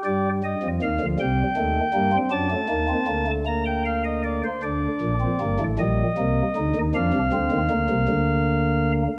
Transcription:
<<
  \new Staff \with { instrumentName = "Pipe organ" } { \time 6/8 \key g \minor \tempo 4. = 52 d''8 ees''8 f''8 g''4. | a''4. bes''16 g''16 f''16 ees''16 d''16 c''16 | \key bes \major d''4. ees''4. | f''2. | }
  \new Staff \with { instrumentName = "Pipe organ" } { \clef bass \time 6/8 \key g \minor << { g'8 g8 ees16 f16 g8 a8 bes16 c'16 | d'16 a16 bes16 c'16 bes16 a16 bes4. | \key bes \major d'8. c'16 bes16 a16 g8 bes8 ees'8 | d'8 c'8 bes2 | } \\ { <g, g>8. <f, f>16 ees,16 <d, d>16 <c, c>8 <ees, ees>8 <g, g>8 | <fis, fis>8 <ees, ees>8 <d, d>2 | <d, d>8 <bes,, bes,>8 <g,, g,>16 <a,, a,>16 <bes,, bes,>8 <c, c>8 <d, d>16 <ees, ees>16 | <f, f>16 <c, c>16 <d, d>16 <ees, ees>16 <d, d>16 <c, c>16 <d, d>4. | } >> }
>>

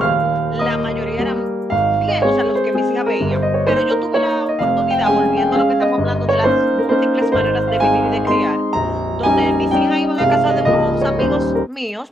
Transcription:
<<
  \new Staff \with { instrumentName = "Grand piano" } { \time 3/4 \key aes \major \tempo 4 = 126 <f'' f'''>4 <ees'' ees'''>4. r8 | f''8. ees''16 \tuplet 3/2 { des''4 c''8~ } c''8. bes'16~ | bes'16 c''16 ees''16 des''16 c''8 bes'8 des''8. ees''16 | \tuplet 3/2 { f''4 g''8 aes''4 g''8 f''4 ees''8~ } |
\tuplet 3/2 { ees''4 des''8 } c''8. bes'16 c''8. bes'16 | c''8. f''16 aes''4 c'''4 | bes''4 aes''4 g''4 | \tuplet 3/2 { f''4 ees''8 ees''4 des''8 c''4 bes'8 } | }
  \new Staff \with { instrumentName = "Grand piano" } { \time 3/4 \key aes \major <ees,, ees,>4 <bes bes'>4 <g bes bes'>4 | <aes,, aes,>4 <aes c' aes'>4 <aes c' aes'>4 | <g,, g,>4 <bes ees'>4 <bes ees'>4 | <f,, f,>4 <aes des' aes'>4 <aes des' aes'>4 |
<g,, g,>4 <bes des' ees'>4 <bes des' ees'>4 | <aes,, aes,>4 <aes c' ees'>4 <aes c' ees'>4 | <bes,,, bes,,>4 <g des' ees'>4 <g des' ees'>4 | <c,, c, aes c' ees'>4 <des,, des, aes bes f'>4 <ees,, ees, g des' ees'>4 | }
>>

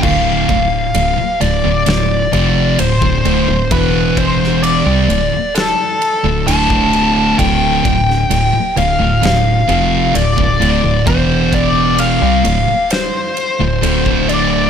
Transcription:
<<
  \new Staff \with { instrumentName = "Lead electric guitar" } { \time 4/4 \key d \minor \tempo 4 = 65 f''4. d''4 d''8 c''4 | b'8 c''8 d''4 a'4 a''4 | g''4. f''4 f''8 d''4 | c''8 d''8 f''4 c''4. d''8 | }
  \new Staff \with { instrumentName = "Distorted electric guitar" } { \clef bass \time 4/4 \key d \minor <d, a, d>8 <d, a,>8 <d, a,>16 r16 <d, a,>16 <d, a,>16 <d, a,>8 <f, c f>8 <d, a,>16 <d, a,>16 <d, a,>16 <d, a,>16 | <e, b, e>4~ <e, b, e>16 <c g>16 <d, a,>16 r4 <d, a,>16 <d, a, d>4 | <d, a, d>8 <d, a,>8 <d, a,>16 r16 <d, a,>16 <d, a,>16 <d, a,>8 <f, c f>8 <d, a,>16 <d, a,>16 <d, a,>16 <d, a,>16 | <e, b, e>4~ <e, b, e>16 <c g>16 <d, a,>16 r4 <d, a,>16 <d, a, d>4 | }
  \new Staff \with { instrumentName = "Distorted electric guitar" } { \clef bass \time 4/4 \key d \minor <d, a, d>8 <d, a,>8 <d, a,>16 r16 <d, a,>16 <d, a,>16 <d, a,>8 <f, c f>8 <d, a,>16 <d, a,>16 <d, a,>16 <d, a,>16 | <e, b, e>4~ <e, b, e>16 <c g>16 <d, a,>16 r4 <d, a,>16 <d, a, d>4 | <d, a, d>8 <d, a,>8 <d, a,>16 r16 <d, a,>16 <d, a,>16 <d, a,>8 <f, c f>8 <d, a,>16 <d, a,>16 <d, a,>16 <d, a,>16 | <e, b, e>4~ <e, b, e>16 <c g>16 <d, a,>16 r4 <d, a,>16 <d, a, d>4 | }
  \new Staff \with { instrumentName = "FM bass" } { \clef bass \time 4/4 \key d \minor d,,8 d,,8 d,,16 d,,16 d,,16 d,,16 d,,8 f,,8 d,,16 d,,16 d,,16 d,,16 | e,,4~ e,,16 c,16 d,,16 d,,8 r8 d,,16 d,,4 | d,,8 d,,8 d,,16 d,,16 d,,16 d,,16 d,,8 f,,8 d,,16 d,,16 d,,16 d,,16 | e,,4~ e,,16 c,16 d,,16 d,,8 r8 d,,16 d,,4 | }
  \new DrumStaff \with { instrumentName = "Drums" } \drummode { \time 4/4 <cymc bd>8 <bd cymr>8 cymr8 cymr8 <cymr sn>8 cymr8 cymr16 bd16 cymr8 | <bd cymr>8 <bd cymr>16 sn16 cymr8 cymr8 <cymr sn>8 cymr8 cymr16 bd16 cymr8 | <bd cymr>8 <bd cymr>16 sn16 cymr8 cymr8 <cymr sn>8 cymr8 cymr16 bd16 cymr8 | <bd cymr>8 <bd cymr>8 cymr8 cymr8 <cymr sn>8 cymr8 cymr16 bd16 cymr8 | }
>>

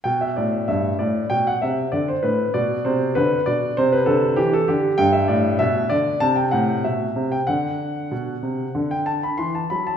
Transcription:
<<
  \new Staff \with { instrumentName = "Grand piano" } { \time 4/4 \key g \major \tempo 4 = 96 g''16 e''16 d''8 e''8 d''8 g''16 fis''16 e''8 d''16 c''16 b'8 | d''8 c''8 b'8 d''8 c''16 b'16 a'8 g'16 a'16 g'8 | g''16 e''16 d''8 e''8 d''8 a''16 g''16 fis''8 e''8. g''16 | fis''2~ fis''16 g''16 a''16 b''16 c'''16 a''16 b''16 a''16 | }
  \new Staff \with { instrumentName = "Grand piano" } { \clef bass \time 4/4 \key g \major b,8 a,8 g,8 a,8 b,8 c8 d8 a,8 | b,8 c8 d8 b,8 c8 d8 e8 d8 | g,8 a,8 b,8 d8 c8 a,8 b,8 c8 | d4 b,8 c8 d4 e8 fis8 | }
>>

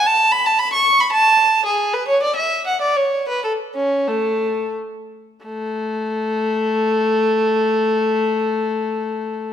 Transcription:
\new Staff \with { instrumentName = "Violin" } { \time 3/4 \key a \major \tempo 4 = 88 a''8 b''16 a''16 b''16 cis'''8 b''16 a''4 | gis'8 b'16 cis''16 d''16 e''8 fis''16 d''16 cis''8 b'16 | a'8 cis'8 a4 r4 | a2.~ |
a2. | }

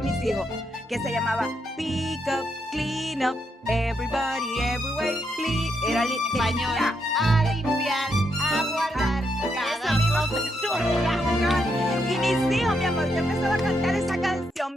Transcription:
<<
  \new Staff \with { instrumentName = "Violin section" } { \time 4/4 \key f \major \tempo 4 = 134 f''8 e''8 f''8 a''8 bes''4 c'''8 g''8 | a''2.~ a''8 r8 | bes''8 a''8 bes''8 d'''8 ees'''4 f'''8 c'''8 | d'''2~ d'''8 bes''8 c'''8 bes''8 |
a''8 g''8 a''8 c'''8 d'''8 f'''8 e'''8 d'''8 | b''8 a''8 b''8 d'''8 e'''4 f'''8 e'''8 | e''8 d''8 f''8 g''8 a''8 f''8 bes''8 g''8 | g''4 f''2~ f''8 r8 | }
  \new Staff \with { instrumentName = "Violin section" } { \time 4/4 \key f \major r4 <a' f''>4 r4 <g' c''>4 | r4 <a' c''>4 r4 <a' c''>4 | r4 <f' d''>4 r4 <f' c''>4 | r4 <f' d''>4 r4 <f' d''>4 |
r4 <fis' d''>4 r4 <g' d''>4 | r4 <gis' d''>4 r4 <a' c''>4 | <f' d''>4 <f' d''>4 <f' c''>4 <g' c''>4 | <a' c''>4 <a' c''>2~ <a' c''>8 r8 | }
  \new Staff \with { instrumentName = "Viola section" } { \time 4/4 \key f \major << { r4 a'4 r4 e'4 | r4 f'4 r4 f'4 | r4 f'4 r4 f'4 | r4 d'4 r4 d'4 |
r4 d'4 r4 d'4 | r4 e'4 r4 e'4 | f'4 f'4 f'4 e'4 | f'4 f'2~ f'8 r8 | } \\ { r4 a4 r4 c'4 | r4 c'4 r4 c'4 | r4 bes4 r4 a4 | r4 bes4 r4 bes4 |
r4 c'4 r4 bes4 | r4 b4 r4 c'4 | bes4 bes4 a8 bes8 c'4 | c'4 c'2~ c'8 r8 | } >> }
  \new Staff \with { instrumentName = "Cello section" } { \clef bass \time 4/4 \key f \major f,4 r4 g,4 r4 | f,4 r4 c,4 r4 | bes,4 r4 c4 r4 | bes,4 r4 f,4 r4 |
a,4 r4 g,4 r4 | b,4 r4 a,4 r4 | bes,4 d4 c4 c4 | f,2.~ f,8 r8 | }
  \new Staff \with { instrumentName = "Double bass section" } { \clef bass \time 4/4 \key f \major f,,4 r4 g,,4 r4 | f,,4 r4 c,4 r4 | bes,,4 r4 c,4 r4 | bes,,4 r4 f,,4 r4 |
a,,4 r4 g,,4 r4 | b,,4 r4 a,,4 r4 | bes,,4 d,4 c,4 c,4 | f,,2.~ f,,8 r8 | }
>>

